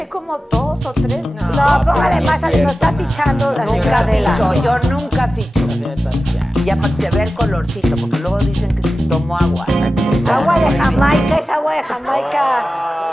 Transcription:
0.52 fingered electric bass A#1, clean electric guitar D#3, kick, closed hi-hat, shekere
0.81 closed hi-hat, shekere
0.96 fingered electric bass A#2, clean electric guitar C#3, kick, closed hi-hat, shekere
1.09 closed hi-hat, shekere
1.25 clean electric guitar D#3
1.38 fingered electric bass A#1, closed hi-hat, shekere
1.53 clean electric guitar C#3, closed hi-hat, shekere
1.67 fingered electric bass A#1, closed hi-hat, shekere
1.82 kick
1.96 clean electric guitar F3, closed hi-hat, shekere
2.12 fingered electric bass D#2, closed hi-hat, shekere
2.25 muted clean electric guitar stroke, closed hi-hat, shekere
2.53 fingered electric bass F2, clean electric guitar F3, kick, closed hi-hat, shekere
2.68 muted fingered electric bass stroke, closed hi-hat, shekere
2.82 fingered electric bass A#1, clean electric guitar D#3, kick, closed hi-hat, shekere
3.10 closed hi-hat, shekere
3.26 fingered electric bass A#2, clean electric guitar C#3, kick, shekere
3.39 closed hi-hat, shekere
3.56 clean electric guitar D#3
3.68 fingered electric bass A#1, closed hi-hat, shekere
3.82 clean electric guitar C#3, kick, closed hi-hat, shekere
3.96 fingered electric bass A#1, closed hi-hat, shekere
4.12 kick
4.26 clean electric guitar F3, closed hi-hat, shekere
4.40 fingered electric bass D#2, closed hi-hat, shekere
4.55 clean electric guitar C#3, closed hi-hat, shekere
4.83 fingered electric bass F2, clean electric guitar F3, kick, closed hi-hat, shekere
4.97 muted fingered electric bass stroke, shekere
5.12 fingered electric bass A#1, clean electric guitar D#3, kick, closed hi-hat, shekere
5.40 closed hi-hat, shekere
5.56 fingered electric bass A#2, clean electric guitar C#3, kick, snare, closed hi-hat, shekere
5.69 closed hi-hat, shekere
5.85 clean electric guitar D#3
5.97 fingered electric bass A#1, closed hi-hat, shekere
6.11 clean electric guitar C#3, closed hi-hat, shekere
6.26 fingered electric bass A#1, closed hi-hat, shekere
6.42 kick
6.54 clean electric guitar F3, snare, closed hi-hat, shekere
6.69 fingered electric bass D#2, closed hi-hat, shekere
6.82 clean electric guitar C#3, closed hi-hat, shekere
6.99 snare
7.12 fingered electric bass F2, clean electric guitar F3, kick, closed hi-hat, shekere
7.26 muted fingered electric bass stroke, closed hi-hat, shekere
7.39 fingered electric bass A#1, clean electric guitar D#3, kick, closed hi-hat, shekere
7.69 snare, closed hi-hat, shekere
7.83 fingered electric bass A#2, clean electric guitar C#3, kick, snare, shekere
7.97 closed hi-hat, shekere
8.13 clean electric guitar D#3, snare
8.25 fingered electric bass A#1, closed hi-hat, shekere
8.40 clean electric guitar C#3, kick, closed hi-hat, shekere
8.54 fingered electric bass A#1, closed hi-hat, shekere
8.70 kick
8.83 clean electric guitar F3, snare, closed hi-hat, shekere
8.98 fingered electric bass D#2, closed hi-hat, shekere
9.12 clean electric guitar C#3, closed hi-hat, shekere
9.40 fingered electric bass F2, clean electric guitar F3, kick, snare, closed hi-hat, shekere
9.56 muted fingered electric bass stroke, shekere
9.67 fingered electric bass A#1, reed electric piano C#3 F3 G#3 C4, clean electric guitar G#3 C#4 F4 C5, muted clean electric guitar stroke, kick, closed hi-hat, shekere
9.97 clean electric guitar G#3 C#4 F4 C5, closed hi-hat, high conga, shekere
10.12 fingered electric bass A#2, clean electric guitar C#3, kick, snare, closed hi-hat, shekere
10.25 snare, closed hi-hat, shekere
10.40 clean electric guitar D#3, high conga
10.55 fingered electric bass A#1, clean electric guitar G#3 C#4 F4 C5, open hi-hat, shekere
10.69 clean electric guitar C#3 C#4 F4, muted clean electric guitar stroke, closed hi-hat, shekere
10.83 fingered electric bass A#1, closed hi-hat, high conga, shekere
10.96 reed electric piano C#3 F3 G#3 C#4, kick, high conga
11.12 clean electric guitar F3 G#3 C#4 F4 C5, snare, closed hi-hat, high conga, shekere
11.27 fingered electric bass D#2, snare, closed hi-hat, shekere

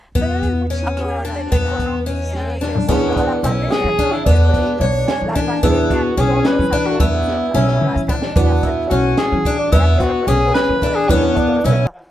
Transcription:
0.15 upright bass E2, twelve-string acoustic guitar B3, kick, closed hi-hat
0.43 kick, closed hi-hat
0.70 twelve-string acoustic guitar C#4, closed hi-hat
0.97 cross-stick, closed hi-hat
1.25 twelve-string acoustic guitar D4, closed hi-hat
1.52 upright bass E2, twelve-string acoustic guitar B3, kick, closed hi-hat
1.79 kick, closed hi-hat
2.06 twelve-string acoustic guitar C#4, closed hi-hat
2.35 snare
2.61 twelve-string acoustic guitar D4, snare
2.76 floor tom
2.88 upright bass E2, grand piano E3 B3 D4 G#4, twelve-string acoustic guitar B3, tenor saxophone C#4, kick, crash
3.16 tenor saxophone D4, kick, closed hi-hat
3.43 upright bass B1, twelve-string acoustic guitar C#4, tenor saxophone E4, closed hi-hat
3.71 tenor saxophone G#4, snare, closed hi-hat
3.84 upright bass E3
3.99 twelve-string acoustic guitar D4, kick, closed hi-hat
4.12 tenor saxophone E4
4.25 upright bass E2, twelve-string acoustic guitar B3, tenor saxophone D4, kick, closed hi-hat
4.54 kick, closed hi-hat
4.80 upright bass B1, twelve-string acoustic guitar C#5, closed hi-hat
5.08 grand piano G#5, snare, closed hi-hat
5.22 upright bass E3
5.35 twelve-string acoustic guitar D4, kick, closed hi-hat
5.63 upright bass E2, grand piano E3 B3 D4 G#4, twelve-string acoustic guitar B3, tenor saxophone E4, kick, closed hi-hat
5.90 tenor saxophone F#4, kick, closed hi-hat
6.17 upright bass B1, twelve-string acoustic guitar C#4, tenor saxophone G#4, closed hi-hat
6.45 tenor saxophone B4, snare, closed hi-hat
6.59 upright bass E3
6.72 twelve-string acoustic guitar D4, kick, closed hi-hat
6.87 tenor saxophone F#4
7.00 upright bass E2, twelve-string acoustic guitar B3, tenor saxophone E4, kick, closed hi-hat
7.28 snare
7.54 upright bass B1, twelve-string acoustic guitar C#4, snare
7.68 snare
7.81 mid tom
7.96 upright bass E3
8.09 twelve-string acoustic guitar D4, kick
8.22 snare
8.35 upright bass E2, grand piano E3 B3 D4 F#4, twelve-string acoustic guitar B3, tenor saxophone D4, kick, closed hi-hat
8.63 tenor saxophone E4, kick, closed hi-hat
8.89 upright bass B1, twelve-string acoustic guitar C#4, tenor saxophone F#4, closed hi-hat
9.17 tenor saxophone G#4, snare, closed hi-hat
9.32 upright bass E3
9.45 twelve-string acoustic guitar D4, kick, closed hi-hat
9.59 tenor saxophone D4
9.72 upright bass E2, twelve-string acoustic guitar B3, tenor saxophone E4, kick, closed hi-hat
10.00 tenor saxophone F#4, kick, closed hi-hat
10.27 upright bass B1, twelve-string acoustic guitar C#4, tenor saxophone G#4, closed hi-hat
10.54 tenor saxophone B4, snare, closed hi-hat
10.69 upright bass E3
10.82 twelve-string acoustic guitar D4, kick, closed hi-hat
10.95 tenor saxophone G#4
11.09 upright bass E2, grand piano E3 B3 D4 E4, twelve-string acoustic guitar B3, tenor saxophone C#4, kick, closed hi-hat
11.37 tenor saxophone D4, kick, closed hi-hat
11.64 upright bass B1, twelve-string acoustic guitar C#4, tenor saxophone E4, snare, closed hi-hat

